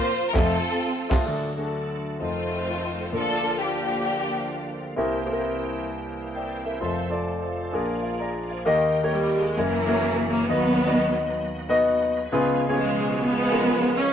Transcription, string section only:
Already playing: F4 C5
0.29 A#4
0.36 C4 F4 A4
2.21 A3 C4 F4
3.14 D4 F4 A4
3.59 A#3 D4 G4
9.12 G3
9.40 G#3
9.58 C#3 E3 A#3
10.30 A#3
10.48 D#3 F#3 B3
12.76 B2 F3 G#3
13.22 F3 G#3 B3
13.98 C#4

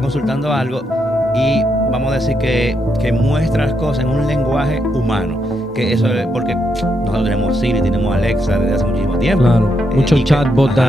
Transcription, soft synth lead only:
0.90 E5
1.88 C5
2.87 D5
3.20 E5
3.86 E5
6.17 F5
7.16 C5
8.14 D5
8.47 D5
9.13 C5

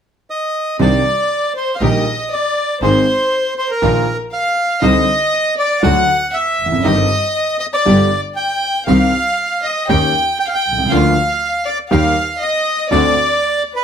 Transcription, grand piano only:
0.79 C2 C3 D#3 C4 D4 G4
1.81 A#1 A#2 D#3 G3 A#3 G4
2.82 G#1 G#2 D#3 G#3 C4 G#4
3.82 A#1 A#2 D#3 F3 A#3 F4
4.82 C2 C3 D3 G3 C4 D#4
5.83 D2 D3 F#3 A3 F#4
6.66 E2
6.72 F2
6.78 F#2
6.84 G1 G2 D#3 G3 C4 G4
7.85 G1 G2 D3 G3 B3 G4
8.87 C2 C3 D#3 G3 C4 G4
9.89 D#2 D#3 A#3 C#4 G4
10.72 B1
10.78 C2
10.86 C#2
10.91 D2 D3 F3 A#3 F4
11.91 D#2 D#3 G3 A#3 G4
12.91 D2 D3 A3 C4 F#4

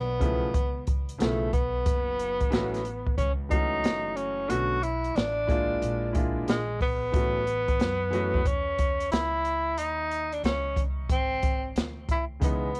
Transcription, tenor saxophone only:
Already playing: B3
1.20 A3
1.53 B3
3.18 C#4
3.51 D#4
4.17 C#4
4.50 F#4
4.83 E4
5.16 D4
6.49 G#3
6.82 B3
8.47 C#4
9.12 E4
9.78 D#4
10.33 D4
10.45 C#4
11.11 C4
12.11 E4
12.45 B3

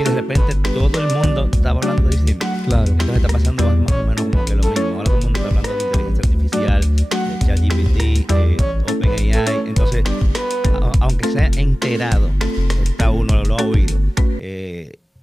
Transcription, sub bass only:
0.35 G1
0.80 F#1
1.24 A1
1.53 D2
1.98 D2
2.71 E2
3.15 D2
3.59 E2
3.88 A1
4.33 A1
5.06 G1
5.51 F#1
5.94 A1
6.23 D2
6.68 D2
7.41 E2
7.86 D2
8.29 E2
8.59 A1
9.04 A1
9.76 G1
10.21 F#1
10.65 F#1
10.94 F1
11.39 F1
12.12 G1
12.57 F1
13.00 G1
13.29 F#1
13.74 G1

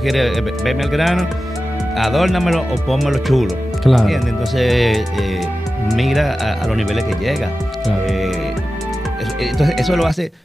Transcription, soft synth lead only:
Already playing: D5
0.83 E5
1.56 F#5
2.52 E5
2.77 D5
3.72 E5
4.68 A5
5.17 G5
5.64 F#5
6.62 E5
7.62 E5
8.57 A5
9.06 G5
9.55 F#5

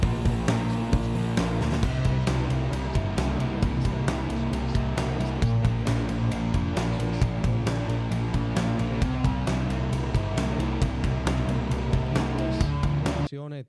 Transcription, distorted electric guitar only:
0.02 A#2 F3 A#3
0.48 A#2 F3 A#3
1.15 F3 A#3
1.38 A#2 F3 A#3
1.61 F3 A#3
1.84 C3
2.06 G3
2.29 E4
2.51 A#3
2.72 G3
2.95 E4
3.17 A#3
3.40 E4
3.62 C3
3.85 G3
4.08 E4
4.31 A#3
4.53 G3
4.74 E4
4.96 A#3
5.19 E4
5.41 A#2
5.63 F3
5.85 D4
6.09 A#3
6.31 F3
6.53 D4
6.75 A#3
6.98 D4
7.20 A#2
7.43 F3
7.66 D4
7.88 A#3
8.11 F3
8.33 D4
8.55 A#3
8.79 D4
9.01 C3
9.25 G3
9.47 E4
9.70 A#3
9.92 G3
10.14 E4
10.37 A#3
10.59 E4
10.81 C3
11.04 G3
11.26 E4
11.49 A#3
11.71 G3
11.92 E4
12.15 A#3
12.38 E4
12.61 D3
12.84 F3
13.06 D4

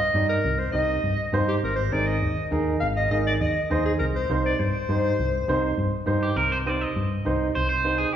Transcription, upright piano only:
0.14 D#4 G4 D5
0.73 D#4 G4 D#5
1.32 D#4 G4 C5
1.92 D#4 G#4 A#4
2.51 D#4 G#4 A#4
3.11 D#4 G#4 A#4
3.70 D#4 G#4 C5
4.29 D#4 G4 C5
4.89 D#4 G4 C5
5.48 D#4 G4 C5
6.06 D#4 G4 C5
6.66 D#4 G4 C5
7.25 D#4 G4 C5
7.84 D#4 G4 C5

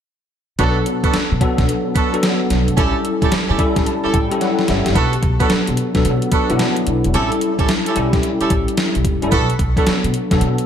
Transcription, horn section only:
0.59 B3 D4 F#4 A4
1.03 B3 D4 F#4 A4
1.95 B3 D4 F#4 A4
2.77 C#4 E4 G4 A4
3.22 C#4 E4 G4 A4
3.49 C#4 E4 G4 A4
4.04 C#4 E4 G4 A4
4.95 B3 D4 F#4 A4
5.40 B3 D4 F#4 A4
6.32 B3 D4 F#4 A4
7.14 C#4 E4 G4 A4
7.59 C#4 E4 G4 A4
7.86 C#4 E4 G4 A4
8.40 C#4 E4 G4 A4
9.32 B3 D4 F#4 A4
9.77 B3 D4 F#4 A4

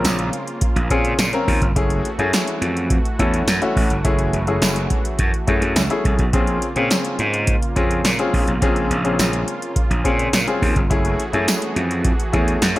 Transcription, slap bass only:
0.05 A#1
0.76 A#1
0.91 A#2
1.19 A#2
1.48 D#2
1.62 G1
1.76 F#1
2.19 F#2
2.61 F2
3.19 E2
3.47 F#2
3.76 A1
3.90 G1
4.05 F#1
4.33 F#1
4.62 F#1
5.19 F#2
5.48 F#2
5.62 F#2
5.76 C#2
6.05 C2
6.19 B1
6.33 A#1
6.76 A#2
7.19 G#2
7.76 F2
8.05 A#2
8.34 A#1
8.47 B1
8.62 A#1
8.90 A#1
9.19 A#1
9.90 A#1
10.05 A#2
10.33 A#2
10.62 D#2
10.76 G1
10.91 F#1
11.33 F#2
11.76 F2
12.34 E2
12.62 F#2

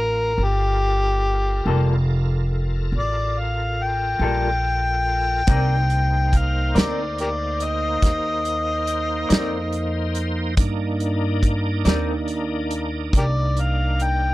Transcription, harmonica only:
Already playing: A#4
0.44 G4
2.98 D5
3.39 F5
3.83 G5
6.37 F5
6.79 D5
7.21 G4 A#4 D5
7.64 D#5
13.18 G4 A#4 D5
13.61 F5
14.03 G5

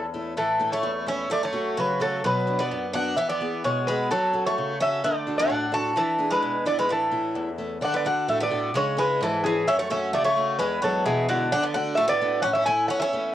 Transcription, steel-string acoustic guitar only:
Already playing: E2
0.14 A3 C#4 E4
0.37 A2
0.59 A3 C#4 E4
0.83 E2
1.06 A3 C#4 E4
1.30 F#2
1.53 A3 C#4 F#4
1.78 C#3
2.00 A3 C#4 F#4
2.24 B2
2.47 B3 D4 F#4
2.71 F#2
2.93 B3 D4 F#4
3.17 E3
3.41 B3 E4 G#4
3.64 B2
3.88 B3 E4 G#4
4.10 F#3
4.33 C#4 F#4 A4
4.58 C#3
4.80 C#4 F#4 A4
5.04 D3
5.27 D4 F#4 A4
5.50 A2
5.72 D4 F#4 A4
5.96 E3
6.18 D4 E4 G#4
6.42 B2
6.65 D4 E4 G#4
6.89 A2
7.11 A3 C#4 E4
7.35 E2
7.58 A3 C#4 E4
7.81 D3
8.05 A3 D4 F#4
8.28 A2
8.51 A3 D4 F#4
8.74 C#3
8.97 G#3 C#4 E4
9.21 G#2
9.44 G#3 C#4 E4
9.68 F#2
9.90 A3 C#4 F#4
10.14 C#3
10.37 A3 C#4 F#4
10.60 E2
10.84 G#3 B3 E4
11.06 B2
11.29 G#3 B3 E4
11.53 D3
11.74 A3 D4 F#4
11.98 A2
12.21 A3 D4 F#4
12.44 A2
12.67 A3 C#4 E4
12.90 E2
13.13 A3 C#4 E4

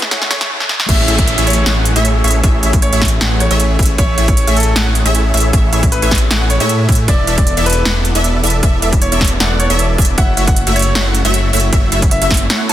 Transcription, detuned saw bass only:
0.89 A1
1.08 A1
1.38 A1
1.66 A1
1.96 A1
2.24 A1
2.44 A1
2.63 A1
2.93 A1
3.21 A1
3.51 A1
3.79 A1
3.98 A1
4.18 A1
4.47 A1
4.76 A1
5.05 A1
5.34 A1
5.53 A1
5.73 A1
6.02 A1
6.31 A1
6.60 A2
6.89 A2
7.08 E1
7.27 E1
7.57 E1
7.86 E1
8.15 E1
8.44 E1
8.63 E1
8.82 E1
9.12 E1
9.40 E1
9.70 E1
9.98 E1
10.18 F#1
10.37 F#1
10.67 F#1
10.95 F#1
11.25 F#1
11.53 F#1
11.73 F#1
11.92 F#1
12.22 F#1

